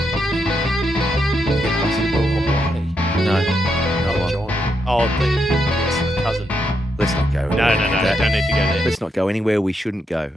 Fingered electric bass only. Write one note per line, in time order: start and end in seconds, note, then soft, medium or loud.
0.12 0.39 G#1 medium
0.46 0.60 G#1 medium
0.63 0.90 B1 medium
0.96 1.10 B1 medium
1.13 1.40 C#2 medium
1.46 1.61 C#2 medium
1.63 1.90 A1 medium
1.97 2.11 A1 medium
2.14 2.41 C#2 medium
2.46 2.61 C#2 medium
2.64 2.91 E2 medium
2.97 3.11 E2 medium
3.15 3.42 F#2 medium
3.47 3.62 F#2 medium
3.65 3.92 E1 medium
3.97 4.12 E1 medium
4.16 4.43 G#1 medium
4.49 4.63 G#1 medium
4.65 4.93 B1 medium
4.99 5.13 B1 medium
5.16 5.44 C#2 medium
5.49 5.63 C#2 medium
5.67 5.94 E1 loud
5.99 6.14 E1 medium
6.17 6.44 G#1 medium
6.50 6.64 G#1 medium
6.67 6.95 B1 medium
7.00 7.15 B1 medium
7.17 7.45 C#2 medium
7.50 7.65 G#1 medium
7.68 7.95 A1 medium
8.01 8.15 A1 medium
8.18 8.45 C#2 medium
8.51 8.65 C#2 medium
8.68 8.95 E2 medium